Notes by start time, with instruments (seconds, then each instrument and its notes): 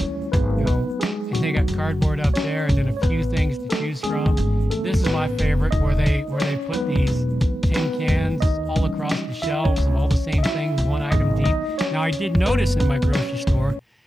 Already playing: tine electric piano G3 C#4 E4 C#5
0.00 upright bass D#2, closed hi-hat
0.22 high conga, shaker
0.32 upright bass G#1, tine electric piano F#3 B3 D#4 B4, kick, closed hi-hat, shaker
0.57 shaker
0.66 tine electric piano B3 B4, kick, closed hi-hat, shaker
0.90 high conga, shaker
1.00 tine electric piano G#3 G#4, snare, closed hi-hat, shaker
1.23 shaker
1.33 tine electric piano F#3 B3 D#4 F#4, closed hi-hat, low conga, shaker
1.57 kick, shaker
1.67 upright bass F#1, closed hi-hat, high conga, shaker
1.90 shaker
2.01 kick, closed hi-hat, low conga, shaker
2.24 kick, closed hi-hat, high conga, shaker
2.34 tine electric piano C#4 C#5, snare, closed hi-hat, shaker
2.58 shaker
2.68 upright bass G#1, kick, closed hi-hat, high conga, low conga, shaker
2.91 high conga, shaker
2.97 tine electric piano C#5
3.02 upright bass A1, tine electric piano B3 B4, kick, closed hi-hat, shaker
3.26 shaker
3.37 kick, closed hi-hat, shaker
3.59 high conga, shaker
3.70 tine electric piano A3 A4, snare, closed hi-hat, shaker
3.93 shaker
4.03 tine electric piano E3 G#3 B3 C#4 G#4, closed hi-hat, low conga, shaker
4.26 kick, shaker
4.37 upright bass G#1, closed hi-hat, high conga, shaker
4.60 shaker
4.70 tine electric piano A3 A4, closed hi-hat, low conga, shaker
4.94 kick, high conga, shaker
5.04 upright bass A1, tine electric piano B3 B4, snare, closed hi-hat, shaker
5.28 shaker
5.38 upright bass F1, closed hi-hat, high conga, low conga, shaker
5.60 high conga, shaker
5.71 upright bass E1, tine electric piano D#4 D#5, kick, closed hi-hat, shaker
5.95 shaker
6.06 kick, closed hi-hat, shaker
6.27 high conga, shaker
6.33 tine electric piano C5
6.38 tine electric piano C#4 C#5, snare, closed hi-hat, shaker
6.61 shaker
6.72 tine electric piano F#3 G#3 B3 D#4 B4, closed hi-hat, low conga, shaker
6.96 kick, shaker
7.07 upright bass E1, closed hi-hat, high conga, shaker
7.29 shaker
7.41 kick, closed hi-hat, low conga, shaker
7.63 kick, closed hi-hat, high conga, shaker
7.74 tine electric piano B3 B4, snare, closed hi-hat, shaker
7.97 shaker
8.08 upright bass F#1, kick, closed hi-hat, high conga, low conga, shaker
8.30 high conga, shaker
8.40 upright bass D#2, tine electric piano D#4 D#5, kick, closed hi-hat, shaker
8.65 shaker
8.75 tine electric piano E3 G3 C#4, kick, closed hi-hat, shaker
8.98 high conga, shaker
9.09 snare, closed hi-hat, shaker
9.31 shaker
9.42 tine electric piano E4 E5, closed hi-hat, low conga, shaker
9.64 tine electric piano C#4 C#5, kick, shaker
9.76 upright bass C#2, closed hi-hat, high conga, shaker
9.99 shaker
10.11 kick, closed hi-hat, low conga, shaker
10.32 kick, closed hi-hat, high conga, shaker
10.38 tine electric piano D#5
10.43 tine electric piano E4 E5, snare, closed hi-hat, shaker
10.67 shaker
10.77 upright bass C#2, closed hi-hat, high conga, low conga, shaker
10.99 high conga, shaker
11.11 upright bass G#1, tine electric piano D#3 F#3 B3 D#4 D#5, kick, closed hi-hat, shaker
11.35 shaker
11.44 tine electric piano D#4 D#5, kick, closed hi-hat, shaker
11.68 high conga, shaker
11.78 tine electric piano C#4 C#5, snare, closed hi-hat, shaker
12.01 shaker
12.12 closed hi-hat, low conga, shaker
12.35 kick, shaker
12.46 upright bass F#1, tine electric piano B3 B4, closed hi-hat, high conga, shaker
12.69 shaker
12.80 tine electric piano B3 B4, kick, closed hi-hat, low conga, shaker
13.02 kick, closed hi-hat, high conga, shaker
13.13 tine electric piano C#4 C#5, snare, closed hi-hat, shaker
13.37 shaker
13.47 upright bass G#1, kick, closed hi-hat, high conga, low conga, shaker
13.70 high conga, shaker